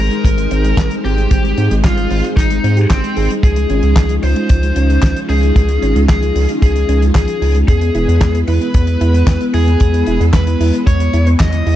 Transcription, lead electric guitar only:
0, 0, Header, 1, 2, 480
1, 0, Start_track
1, 0, Tempo, 530973
1, 1186, Time_signature, 4, 2, 24, 8
1, 10623, End_track
2, 0, Start_track
2, 0, Title_t, "Lead electric guitar"
2, 0, Program_c, 0, 29
2, 0, Note_on_c, 0, 70, 100
2, 850, Note_off_c, 0, 70, 0
2, 945, Note_on_c, 0, 67, 92
2, 1570, Note_off_c, 0, 67, 0
2, 1664, Note_on_c, 0, 65, 87
2, 2026, Note_off_c, 0, 65, 0
2, 2143, Note_on_c, 0, 63, 86
2, 2505, Note_off_c, 0, 63, 0
2, 2624, Note_on_c, 0, 60, 87
2, 2986, Note_off_c, 0, 60, 0
2, 3105, Note_on_c, 0, 68, 96
2, 3729, Note_off_c, 0, 68, 0
2, 3825, Note_on_c, 0, 72, 99
2, 4690, Note_off_c, 0, 72, 0
2, 4785, Note_on_c, 0, 68, 88
2, 5409, Note_off_c, 0, 68, 0
2, 5504, Note_on_c, 0, 68, 86
2, 5866, Note_off_c, 0, 68, 0
2, 5986, Note_on_c, 0, 68, 87
2, 6347, Note_off_c, 0, 68, 0
2, 6466, Note_on_c, 0, 68, 89
2, 6827, Note_off_c, 0, 68, 0
2, 6946, Note_on_c, 0, 68, 98
2, 7570, Note_off_c, 0, 68, 0
2, 7665, Note_on_c, 0, 71, 98
2, 8530, Note_off_c, 0, 71, 0
2, 8624, Note_on_c, 0, 68, 91
2, 9249, Note_off_c, 0, 68, 0
2, 9345, Note_on_c, 0, 71, 88
2, 9707, Note_off_c, 0, 71, 0
2, 9824, Note_on_c, 0, 73, 89
2, 10186, Note_off_c, 0, 73, 0
2, 10304, Note_on_c, 0, 75, 87
2, 10623, Note_off_c, 0, 75, 0
2, 10623, End_track
0, 0, End_of_file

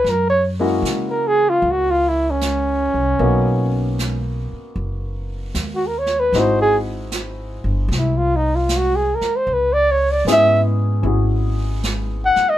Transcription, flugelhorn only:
0, 0, Header, 1, 2, 480
1, 0, Start_track
1, 0, Tempo, 785340
1, 35, Time_signature, 4, 2, 24, 8
1, 7686, End_track
2, 0, Start_track
2, 0, Title_t, "Flugelhorn"
2, 0, Program_c, 0, 56
2, 0, Note_on_c, 0, 71, 78
2, 61, Note_on_c, 0, 70, 79
2, 70, Note_off_c, 0, 71, 0
2, 179, Note_off_c, 0, 70, 0
2, 183, Note_on_c, 0, 73, 88
2, 284, Note_off_c, 0, 73, 0
2, 674, Note_on_c, 0, 70, 77
2, 779, Note_on_c, 0, 68, 92
2, 788, Note_off_c, 0, 70, 0
2, 913, Note_on_c, 0, 65, 76
2, 922, Note_off_c, 0, 68, 0
2, 1046, Note_on_c, 0, 66, 88
2, 1055, Note_off_c, 0, 65, 0
2, 1167, Note_on_c, 0, 65, 83
2, 1176, Note_off_c, 0, 66, 0
2, 1277, Note_on_c, 0, 64, 76
2, 1286, Note_off_c, 0, 65, 0
2, 1410, Note_on_c, 0, 61, 85
2, 1419, Note_off_c, 0, 64, 0
2, 2601, Note_off_c, 0, 61, 0
2, 3518, Note_on_c, 0, 66, 75
2, 3586, Note_on_c, 0, 70, 75
2, 3595, Note_off_c, 0, 66, 0
2, 3659, Note_on_c, 0, 73, 90
2, 3668, Note_off_c, 0, 70, 0
2, 3787, Note_on_c, 0, 71, 82
2, 3796, Note_off_c, 0, 73, 0
2, 3911, Note_on_c, 0, 72, 89
2, 3920, Note_off_c, 0, 71, 0
2, 4042, Note_off_c, 0, 72, 0
2, 4045, Note_on_c, 0, 68, 87
2, 4138, Note_off_c, 0, 68, 0
2, 4878, Note_on_c, 0, 64, 70
2, 4997, Note_on_c, 0, 65, 86
2, 5006, Note_off_c, 0, 64, 0
2, 5110, Note_on_c, 0, 63, 77
2, 5119, Note_off_c, 0, 65, 0
2, 5230, Note_on_c, 0, 65, 71
2, 5239, Note_off_c, 0, 63, 0
2, 5357, Note_on_c, 0, 66, 81
2, 5366, Note_off_c, 0, 65, 0
2, 5476, Note_on_c, 0, 68, 71
2, 5486, Note_off_c, 0, 66, 0
2, 5594, Note_on_c, 0, 70, 73
2, 5603, Note_off_c, 0, 68, 0
2, 5723, Note_on_c, 0, 72, 80
2, 5732, Note_off_c, 0, 70, 0
2, 5829, Note_on_c, 0, 71, 83
2, 5838, Note_off_c, 0, 72, 0
2, 5948, Note_on_c, 0, 74, 94
2, 5957, Note_off_c, 0, 71, 0
2, 6058, Note_on_c, 0, 73, 83
2, 6067, Note_off_c, 0, 74, 0
2, 6182, Note_on_c, 0, 74, 76
2, 6191, Note_off_c, 0, 73, 0
2, 6267, Note_off_c, 0, 74, 0
2, 6308, Note_on_c, 0, 76, 94
2, 6493, Note_off_c, 0, 76, 0
2, 7491, Note_on_c, 0, 78, 95
2, 7638, Note_on_c, 0, 75, 82
2, 7647, Note_off_c, 0, 78, 0
2, 7686, Note_off_c, 0, 75, 0
2, 7686, End_track
0, 0, End_of_file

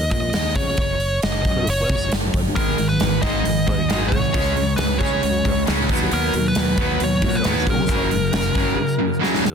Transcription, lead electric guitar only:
0, 0, Header, 1, 2, 480
1, 0, Start_track
1, 0, Tempo, 444115
1, 848, Time_signature, 4, 2, 24, 8
1, 10268, End_track
2, 0, Start_track
2, 0, Title_t, "Lead electric guitar"
2, 0, Program_c, 0, 29
2, 125, Note_on_c, 0, 75, 83
2, 599, Note_off_c, 0, 75, 0
2, 604, Note_on_c, 0, 73, 102
2, 1284, Note_off_c, 0, 73, 0
2, 1335, Note_on_c, 0, 75, 80
2, 1827, Note_off_c, 0, 75, 0
2, 1835, Note_on_c, 0, 73, 83
2, 2270, Note_off_c, 0, 73, 0
2, 2760, Note_on_c, 0, 70, 82
2, 3118, Note_off_c, 0, 70, 0
2, 3122, Note_on_c, 0, 71, 77
2, 3461, Note_off_c, 0, 71, 0
2, 3475, Note_on_c, 0, 75, 99
2, 4408, Note_off_c, 0, 75, 0
2, 4412, Note_on_c, 0, 73, 101
2, 5109, Note_off_c, 0, 73, 0
2, 5148, Note_on_c, 0, 71, 79
2, 5382, Note_off_c, 0, 71, 0
2, 5388, Note_on_c, 0, 73, 81
2, 6077, Note_off_c, 0, 73, 0
2, 6629, Note_on_c, 0, 70, 83
2, 6991, Note_off_c, 0, 70, 0
2, 7004, Note_on_c, 0, 71, 79
2, 7604, Note_on_c, 0, 73, 103
2, 7605, Note_off_c, 0, 71, 0
2, 7948, Note_on_c, 0, 71, 77
2, 7958, Note_off_c, 0, 73, 0
2, 8310, Note_off_c, 0, 71, 0
2, 8321, Note_on_c, 0, 70, 86
2, 9940, Note_off_c, 0, 70, 0
2, 10268, End_track
0, 0, End_of_file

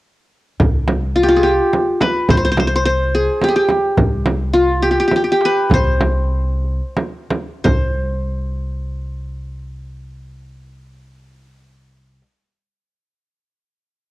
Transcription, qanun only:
0, 0, Header, 1, 2, 480
1, 0, Start_track
1, 0, Tempo, 562324
1, 517, Time_signature, 3, 2, 24, 8
1, 3877, Tempo, 593472
1, 5317, Tempo, 663717
1, 6277, Tempo, 705882
1, 10667, End_track
2, 0, Start_track
2, 0, Title_t, "Qanun"
2, 0, Program_c, 0, 107
2, 988, Note_on_c, 0, 65, 59
2, 1053, Note_on_c, 0, 67, 56
2, 1094, Note_off_c, 0, 65, 0
2, 1098, Note_on_c, 0, 65, 68
2, 1165, Note_on_c, 0, 68, 55
2, 1216, Note_off_c, 0, 67, 0
2, 1222, Note_on_c, 0, 67, 77
2, 1273, Note_off_c, 0, 68, 0
2, 1720, Note_on_c, 0, 71, 77
2, 1965, Note_on_c, 0, 72, 85
2, 2016, Note_off_c, 0, 71, 0
2, 2021, Note_off_c, 0, 72, 0
2, 2024, Note_on_c, 0, 72, 65
2, 2084, Note_off_c, 0, 72, 0
2, 2088, Note_on_c, 0, 72, 77
2, 2143, Note_off_c, 0, 72, 0
2, 2147, Note_on_c, 0, 72, 63
2, 2212, Note_off_c, 0, 72, 0
2, 2215, Note_on_c, 0, 72, 71
2, 2246, Note_off_c, 0, 65, 0
2, 2276, Note_off_c, 0, 72, 0
2, 2279, Note_on_c, 0, 72, 61
2, 2294, Note_off_c, 0, 67, 0
2, 2347, Note_off_c, 0, 72, 0
2, 2351, Note_on_c, 0, 72, 77
2, 2431, Note_off_c, 0, 72, 0
2, 2435, Note_on_c, 0, 72, 83
2, 2683, Note_on_c, 0, 68, 70
2, 2931, Note_on_c, 0, 67, 64
2, 2969, Note_off_c, 0, 68, 0
2, 2973, Note_on_c, 0, 68, 53
2, 3024, Note_off_c, 0, 67, 0
2, 3035, Note_on_c, 0, 67, 62
2, 3086, Note_off_c, 0, 68, 0
2, 3336, Note_off_c, 0, 72, 0
2, 3870, Note_on_c, 0, 65, 67
2, 4095, Note_off_c, 0, 67, 0
2, 4105, Note_on_c, 0, 67, 67
2, 4171, Note_off_c, 0, 67, 0
2, 4174, Note_on_c, 0, 67, 55
2, 4243, Note_off_c, 0, 67, 0
2, 4246, Note_on_c, 0, 67, 65
2, 4307, Note_off_c, 0, 67, 0
2, 4310, Note_on_c, 0, 67, 56
2, 4373, Note_off_c, 0, 67, 0
2, 4376, Note_on_c, 0, 67, 59
2, 4437, Note_off_c, 0, 67, 0
2, 4440, Note_on_c, 0, 67, 45
2, 4501, Note_off_c, 0, 67, 0
2, 4505, Note_on_c, 0, 67, 67
2, 4612, Note_on_c, 0, 71, 80
2, 4843, Note_on_c, 0, 72, 87
2, 4892, Note_off_c, 0, 71, 0
2, 4958, Note_off_c, 0, 65, 0
2, 5498, Note_off_c, 0, 67, 0
2, 5765, Note_off_c, 0, 72, 0
2, 6271, Note_on_c, 0, 72, 65
2, 9370, Note_off_c, 0, 72, 0
2, 10667, End_track
0, 0, End_of_file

